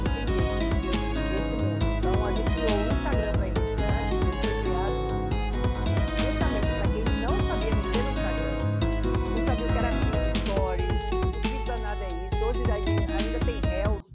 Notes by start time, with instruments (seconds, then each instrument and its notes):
0.06 808-style bass G#1, felt piano G#2, steel-string acoustic guitar C#4, kick, closed hi-hat
0.17 closed hi-hat
0.27 808-style bass G#1, felt piano C#3, steel-string acoustic guitar F#4, violin section D#5, closed hi-hat
0.38 808-style bass G#1, kick, closed hi-hat
0.49 felt piano G#2, closed hi-hat
0.57 steel-string acoustic guitar E4, closed hi-hat
0.64 closed hi-hat
0.71 808-style bass G#1, violin section C#5, kick, closed hi-hat
0.82 steel-string acoustic guitar F#4, closed hi-hat
0.93 felt piano G#2, steel-string acoustic guitar G#4, snare, clap, closed hi-hat
1.04 closed hi-hat
1.15 felt piano C#3, steel-string acoustic guitar D#4, closed hi-hat
1.26 closed hi-hat
1.37 felt piano E3, closed hi-hat
1.59 felt piano G#2, 808-style bass G#2, closed hi-hat
1.81 808-style bass G#1, felt piano G#2, steel-string acoustic guitar E4, closed hi-hat
1.92 closed hi-hat
2.03 felt piano B2, steel-string acoustic guitar F#4, violin section B4, closed hi-hat
2.14 808-style bass G#1, kick, closed hi-hat
2.25 felt piano G#2, closed hi-hat
2.36 steel-string acoustic guitar E4, closed hi-hat
2.47 808-style bass G#1, violin section D#5, kick, open hi-hat
2.57 steel-string acoustic guitar D#4, closed hi-hat
2.68 felt piano G#2, violin section E5, snare, clap, closed hi-hat
2.79 closed hi-hat
2.90 808-style bass G#1, felt piano B2, steel-string acoustic guitar C#4, kick, closed hi-hat
3.01 closed hi-hat
3.12 808-style bass G#1, felt piano E3, steel-string acoustic guitar D#4, kick, closed hi-hat
3.23 closed hi-hat
3.34 808-style bass G#1, felt piano G#2, kick, closed hi-hat
3.56 808-style bass G#1, felt piano G#2, steel-string acoustic guitar A4, kick, closed hi-hat
3.67 closed hi-hat
3.78 808-style bass G#1, felt piano C#3, steel-string acoustic guitar G#4, violin section D#5, closed hi-hat
3.89 808-style bass G#1, kick, closed hi-hat
4.00 felt piano G#2, closed hi-hat
4.07 steel-string acoustic guitar F#4, closed hi-hat
4.14 closed hi-hat
4.22 808-style bass G#1, violin section C#5, kick, closed hi-hat
4.32 steel-string acoustic guitar G#4, closed hi-hat
4.43 felt piano G#2, steel-string acoustic guitar A4, snare, clap, closed hi-hat
4.55 closed hi-hat
4.65 felt piano C#3, steel-string acoustic guitar F#4, closed hi-hat
4.76 closed hi-hat
4.87 felt piano E3, closed hi-hat
5.09 felt piano G#2, closed hi-hat
5.31 808-style bass G#1, felt piano G#2, steel-string acoustic guitar G#4, closed hi-hat
5.42 closed hi-hat
5.53 felt piano B2, steel-string acoustic guitar F#4, violin section B4, closed hi-hat
5.64 808-style bass G#1, kick, closed hi-hat
5.75 felt piano G#2, closed hi-hat
5.82 808-style bass G#2, steel-string acoustic guitar E4, closed hi-hat
5.90 closed hi-hat
5.97 808-style bass G#1, violin section D#5, kick, open hi-hat
6.08 steel-string acoustic guitar D#4, closed hi-hat
6.19 felt piano G#2, snare, clap, closed hi-hat
6.30 closed hi-hat
6.41 808-style bass G#1, felt piano B2, steel-string acoustic guitar C#4, kick, closed hi-hat
6.52 closed hi-hat
6.63 808-style bass G#1, felt piano D#3, steel-string acoustic guitar D#4, violin section B4, kick, closed hi-hat
6.84 808-style bass G#1, felt piano G#2, violin section B4, kick, closed hi-hat
7.06 808-style bass G#1, felt piano G#2, steel-string acoustic guitar C#4, kick, closed hi-hat
7.17 closed hi-hat
7.28 808-style bass G#1, felt piano C#3, steel-string acoustic guitar F#4, violin section D#5, closed hi-hat
7.39 808-style bass G#1, kick, closed hi-hat
7.50 felt piano G#2, closed hi-hat
7.58 steel-string acoustic guitar E4, closed hi-hat
7.65 closed hi-hat
7.72 808-style bass G#1, violin section C#5, kick, closed hi-hat
7.83 steel-string acoustic guitar F#4, closed hi-hat
7.94 felt piano G#2, steel-string acoustic guitar G#4, snare, clap, closed hi-hat
8.05 closed hi-hat
8.16 felt piano C#3, steel-string acoustic guitar D#4, closed hi-hat
8.27 closed hi-hat
8.38 felt piano E3, closed hi-hat
8.60 808-style bass G#2, felt piano G#2, closed hi-hat
8.81 808-style bass G#1, felt piano G#2, steel-string acoustic guitar E4, closed hi-hat
8.92 closed hi-hat
9.03 felt piano B2, steel-string acoustic guitar F#4, violin section B4, closed hi-hat
9.14 808-style bass G#1, kick, closed hi-hat
9.25 felt piano G#2, closed hi-hat
9.36 steel-string acoustic guitar E4, closed hi-hat
9.47 808-style bass G#1, violin section D#5, kick, open hi-hat
9.58 steel-string acoustic guitar D#4, closed hi-hat
9.69 808-style bass G#1, felt piano G#2, violin section E5, kick, closed hi-hat
9.80 kick, closed hi-hat
9.91 felt piano B2, steel-string acoustic guitar C#4, closed hi-hat
10.02 808-style bass G#1, kick, closed hi-hat
10.13 felt piano E3, steel-string acoustic guitar D#4, kick, closed hi-hat
10.24 closed hi-hat
10.35 felt piano G#2, snare, closed hi-hat
10.46 snare
10.56 808-style bass G#1, steel-string acoustic guitar A4, kick, closed hi-hat
10.68 closed hi-hat
10.79 808-style bass G#1, steel-string acoustic guitar G#4, closed hi-hat
10.90 808-style bass G#1, kick, closed hi-hat
11.01 closed hi-hat
11.08 steel-string acoustic guitar F#4, closed hi-hat
11.15 closed hi-hat
11.23 808-style bass G#1, kick, closed hi-hat
11.33 steel-string acoustic guitar G#4, closed hi-hat
11.44 steel-string acoustic guitar A4, snare, clap, closed hi-hat
11.55 closed hi-hat
11.66 steel-string acoustic guitar F#4, closed hi-hat
11.77 closed hi-hat
11.88 closed hi-hat
12.10 closed hi-hat
12.32 808-style bass G#1, steel-string acoustic guitar G#4, closed hi-hat
12.43 closed hi-hat
12.54 steel-string acoustic guitar F#4, closed hi-hat
12.65 808-style bass G#1, kick, closed hi-hat
12.76 closed hi-hat
12.83 808-style bass G#2, steel-string acoustic guitar E4, closed hi-hat
12.90 closed hi-hat
12.98 808-style bass G#1, kick, open hi-hat
13.08 steel-string acoustic guitar D#4, closed hi-hat
13.19 snare, clap, closed hi-hat
13.30 closed hi-hat
13.41 808-style bass G#1, steel-string acoustic guitar C#4, kick, closed hi-hat
13.52 closed hi-hat
13.63 808-style bass G#1, steel-string acoustic guitar D#4, kick, closed hi-hat
13.85 808-style bass G#1, kick, closed hi-hat